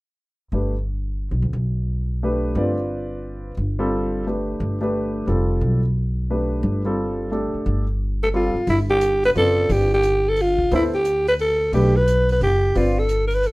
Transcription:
0.52 1.28 G1 medium
0.52 0.72 A3 soft
0.52 0.73 D4 soft
0.52 0.73 G4 soft
0.52 0.73 B4 soft
1.31 1.42 B1 medium
1.42 1.53 D2 medium
1.53 2.52 B1 medium
2.23 2.74 A3 medium
2.23 2.74 D4 soft
2.23 2.74 G4 soft
2.23 2.56 B4 medium
2.55 3.53 G1 medium
2.55 3.51 C4 medium
2.55 3.51 F4 medium
2.55 3.51 B4 medium
2.55 3.51 D5 medium
3.57 4.55 G1 medium
3.79 4.23 G3 medium
3.79 4.23 C4 medium
3.79 4.23 F4 medium
3.79 4.24 A4 medium
4.27 4.77 A3 soft
4.27 4.78 D4 soft
4.27 4.78 G4 soft
4.27 4.78 B4 soft
4.60 5.24 G1 medium
4.81 5.25 A3 medium
4.81 5.25 D4 soft
4.81 5.25 G4 medium
4.81 5.26 B4 medium
5.27 5.59 F1 medium
5.27 5.79 G3 soft
5.27 5.79 C4 soft
5.27 5.80 F4 soft
5.27 5.80 A4 medium
5.61 6.59 B1 medium
6.30 6.81 A3 soft
6.30 6.81 D4 soft
6.30 6.81 G4 soft
6.30 6.81 B4 medium
6.63 7.49 G1 medium
6.85 7.29 G3 medium
6.85 7.29 C4 soft
6.85 7.29 F4 medium
6.85 7.29 A4 medium
7.31 7.83 A3 soft
7.31 7.83 D4 soft
7.31 7.83 G4 soft
7.31 7.83 A4 medium
7.54 muted upright bass stroke soft
7.66 8.51 G1 medium
8.23 8.28 A4 medium
8.34 8.53 G3 medium
8.34 8.53 C4 medium
8.34 8.53 F4 soft
8.34 8.66 F4 medium
8.34 8.54 A4 medium
8.55 muted upright bass stroke soft
8.67 9.31 G1 medium
8.67 8.79 E4 medium
8.67 open hi-hat soft
8.90 9.21 G4 medium
9.01 closed hi-hat soft
9.24 9.30 B4 medium
9.24 open hi-hat soft
9.35 9.67 F#1 medium
9.35 9.87 C4 medium
9.35 9.87 F4 soft
9.35 9.73 A4 medium
9.35 9.87 B4 soft
9.35 9.88 D5 medium
9.35 open hi-hat soft
9.69 10.67 G1 medium
9.69 9.92 G4 medium
9.69 open hi-hat soft
9.94 10.30 G4 medium
10.03 closed hi-hat soft
10.29 10.43 A4 medium
10.36 open hi-hat soft
10.42 10.73 F4 medium
10.59 kick soft
10.71 11.69 D2 medium
10.71 10.91 B3 medium
10.71 10.91 E4 medium
10.71 10.84 E4 medium
10.71 10.92 A4 medium
10.71 10.92 C5 medium
10.71 open hi-hat soft
10.94 11.25 G4 medium
11.05 closed hi-hat soft
11.28 11.34 B4 medium
11.28 open hi-hat soft
11.39 11.72 A4 medium
11.39 open hi-hat soft
11.72 12.37 B1 medium
11.72 11.93 A3 medium
11.72 11.93 D4 medium
11.72 11.98 G4 medium
11.72 11.93 G4 medium
11.72 11.94 B4 medium
11.72 open hi-hat soft
11.96 12.30 B4 medium
12.08 closed hi-hat soft
12.29 12.42 B4 medium
12.29 open hi-hat soft
12.41 12.73 F#1 medium
12.41 12.79 G4 medium
12.41 open hi-hat soft
12.75 13.51 G1 medium
12.75 12.95 C4 medium
12.75 12.95 F4 medium
12.75 13.00 F4 medium
12.75 12.95 B4 medium
12.75 12.95 D5 medium
12.75 open hi-hat soft
12.99 13.27 A4 medium
13.09 closed hi-hat soft
13.27 13.36 A#4 medium
13.27 open hi-hat soft
13.34 13.48 B4 medium
13.43 13.52 A4 medium
13.43 open hi-hat soft

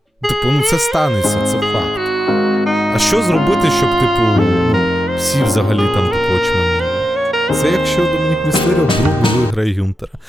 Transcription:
0.24 0.61 G#4 medium
0.59 0.93 A#4 medium
0.91 1.59 C5 medium
1.24 2.24 G#1 soft
1.24 2.24 G#2 soft
1.24 2.26 C4 soft
1.24 2.28 D#4 soft
1.24 2.28 G#4 medium
1.61 1.99 G#4 medium
1.97 2.64 F#4 medium
2.27 3.28 G#1 soft
2.27 3.28 G#2 soft
2.27 3.32 G#3 soft
2.27 3.31 C4 soft
2.27 3.32 F#4 soft
2.27 3.32 A#4 soft
2.27 3.32 F5 soft
2.66 2.96 D#4 medium
3.00 3.36 D#4 medium
3.32 4.32 G#1 soft
3.32 4.32 G#2 soft
3.32 4.36 C#4 soft
3.32 4.35 F4 soft
3.32 4.41 F4 medium
3.32 4.37 G#4 soft
4.35 5.36 F1 soft
4.35 5.36 F2 soft
4.35 5.40 F3 soft
4.35 5.40 C4 soft
4.35 5.40 D#4 soft
4.35 5.39 F4 soft
4.35 4.72 A4 medium
4.35 5.40 C5 soft
4.74 5.09 A#4 medium
5.08 5.49 C5 medium
5.40 7.45 A#1 soft
5.40 7.45 A#2 soft
5.40 7.44 C#4 soft
5.40 7.45 F4 soft
5.40 7.45 A#4 soft
5.78 6.13 G#4 medium
6.12 6.82 A#4 medium
6.80 7.17 C5 medium
7.16 7.32 C#5 medium
7.33 7.50 A#4 medium
7.48 8.49 D#2 soft
7.48 8.49 D#3 soft
7.48 8.53 C4 soft
7.48 8.52 D#4 soft
7.48 8.53 G#4 soft
7.48 8.87 C5 medium
8.53 9.50 D#2 soft
8.53 9.50 D#3 medium
8.53 9.50 A#3 medium
8.53 9.50 D#4 soft
8.53 8.60 F#4 soft
8.53 snare soft
8.60 9.50 G4 medium
8.88 9.04 D#5 soft
8.88 snare soft
9.05 9.22 G5 soft
9.05 mid tom soft
9.24 9.50 A#5 soft
9.24 snare medium

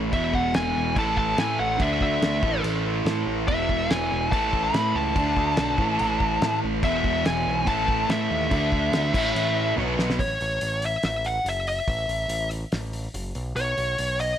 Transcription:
0.00 0.13 A1 medium
0.00 0.11 A2 medium
0.00 0.12 E3 medium
0.00 0.13 A3 loud
0.12 0.31 E1 medium
0.12 0.95 E2 medium
0.12 0.95 B2 loud
0.12 0.33 E5 medium
0.12 kick loud
0.12 crash medium
0.16 0.96 E3 loud
0.34 0.52 E1 medium
0.34 0.55 F#5 medium
0.34 kick medium
0.54 0.74 E1 medium
0.54 0.94 G#5 loud
0.54 snare loud
0.54 crash medium
0.76 0.94 E1 medium
0.95 1.33 A1 medium
0.95 1.78 A2 medium
0.95 1.79 E3 medium
0.95 1.79 A3 medium
0.95 1.17 A5 loud
0.95 kick loud
0.95 crash medium
1.17 1.39 A5 loud
1.17 kick medium
1.38 1.57 A2 loud
1.38 1.59 G#5 loud
1.38 snare loud
1.38 crash medium
1.59 1.78 A1 medium
1.59 1.81 F#5 medium
1.78 1.99 D2 medium
1.78 2.41 D3 medium
1.78 2.42 A3 loud
1.78 2.02 E5 medium
1.78 kick loud
1.78 crash medium
1.82 2.43 D4 loud
2.01 2.20 D2 medium
2.01 2.61 E5 medium
2.01 kick medium
2.21 2.40 D2 medium
2.21 snare loud
2.21 crash medium
2.41 2.61 A1 medium
2.41 3.46 A2 medium
2.41 3.47 E3 medium
2.41 kick loud
2.45 3.48 A3 loud
2.63 3.01 A1 loud
2.63 crash medium
3.05 3.24 A2 medium
3.05 snare loud
3.05 crash medium
3.26 3.45 A1 medium
3.47 3.67 E1 loud
3.47 4.30 E2 medium
3.47 4.31 B2 medium
3.47 3.91 E5 medium
3.47 kick loud
3.47 crash medium
3.52 4.32 E3 medium
3.69 3.88 E1 medium
3.69 kick medium
3.90 4.09 E1 medium
3.90 4.32 G#5 medium
3.90 snare loud
3.90 crash medium
4.12 4.30 E1 medium
4.31 4.69 A1 medium
4.31 5.14 A2 medium
4.31 5.15 E3 medium
4.31 5.16 A3 medium
4.31 4.64 A5 loud
4.31 kick loud
4.31 crash medium
4.53 kick medium
4.64 4.96 B5 loud
4.74 4.92 A2 medium
4.74 snare loud
4.74 crash medium
4.95 5.14 C#2 medium
4.95 6.59 A5 loud
5.15 5.35 D2 loud
5.15 5.77 D3 medium
5.15 5.78 A3 loud
5.15 5.79 D4 loud
5.15 kick loud
5.15 crash medium
5.37 5.55 D2 medium
5.37 kick medium
5.57 5.76 B1 medium
5.57 snare loud
5.57 crash medium
5.77 5.97 A1 medium
5.77 6.81 A2 medium
5.77 6.82 E3 medium
5.77 kick loud
5.81 6.83 A3 medium
5.99 6.37 A1 loud
5.99 crash medium
6.20 kick medium
6.42 6.60 A2 medium
6.42 snare loud
6.42 crash medium
6.64 6.83 A1 medium
6.83 7.02 E1 medium
6.83 7.66 E2 medium
6.83 7.65 B2 loud
6.83 7.67 E3 loud
6.83 7.23 E5 medium
6.83 kick loud
6.83 crash medium
7.04 7.23 E1 medium
7.04 kick medium
7.25 7.44 E1 medium
7.25 7.68 G#5 medium
7.25 snare loud
7.25 crash medium
7.47 7.68 B1 medium
7.66 8.04 A1 loud
7.66 8.49 A2 loud
7.66 8.50 E3 medium
7.66 8.11 A5 loud
7.66 kick loud
7.66 crash medium
7.70 8.51 A3 medium
7.88 kick medium
8.09 8.28 A2 medium
8.09 9.74 E5 medium
8.09 snare loud
8.09 crash medium
8.31 8.49 D#2 medium
8.50 8.70 D2 medium
8.50 9.12 D3 loud
8.50 9.13 A3 loud
8.50 9.14 D4 loud
8.50 kick loud
8.50 crash medium
8.72 8.91 D2 medium
8.72 kick medium
8.92 9.11 D2 medium
8.92 snare loud
8.92 crash medium
9.13 9.33 A1 medium
9.13 9.75 A2 medium
9.13 9.76 E3 loud
9.13 9.77 A3 loud
9.13 kick loud
9.13 crash loud
9.35 9.72 A1 medium
9.35 crash medium
9.76 9.95 B1 medium
9.76 10.17 B2 medium
9.76 10.18 F#3 loud
9.76 high tom medium
9.80 10.20 B3 loud
9.98 10.20 B1 medium
9.98 snare medium
10.10 snare medium
10.19 10.37 A1 medium
10.19 10.84 C#5 medium
10.19 kick medium
10.19 open hi-hat medium
10.40 10.58 A1 medium
10.40 open hi-hat soft
10.61 10.96 A1 medium
10.61 open hi-hat medium
10.82 11.04 E5 medium
10.82 open hi-hat soft
11.03 11.38 A1 medium
11.03 11.26 E5 medium
11.03 snare loud
11.03 open hi-hat medium
11.25 11.47 F#5 medium
11.25 open hi-hat soft
11.44 11.79 F#1 medium
11.44 open hi-hat medium
11.49 11.67 E5 medium
11.67 12.48 E5 medium
11.67 open hi-hat soft
11.88 12.05 A1 medium
11.88 kick loud
11.88 open hi-hat medium
12.08 12.26 A1 medium
12.08 open hi-hat soft
12.28 12.63 A1 medium
12.28 open hi-hat medium
12.51 open hi-hat medium
12.72 13.07 A1 medium
12.72 snare loud
12.72 open hi-hat medium
12.93 open hi-hat soft
13.14 13.31 F#1 medium
13.14 open hi-hat medium
13.35 13.53 B1 medium
13.35 open hi-hat soft
13.56 13.73 B1 medium
13.56 14.20 C#5 medium
13.56 open hi-hat medium
13.77 13.95 B1 medium
13.77 open hi-hat soft
13.98 14.33 B1 medium
13.98 open hi-hat medium
14.19 14.39 D#5 medium
14.19 open hi-hat soft

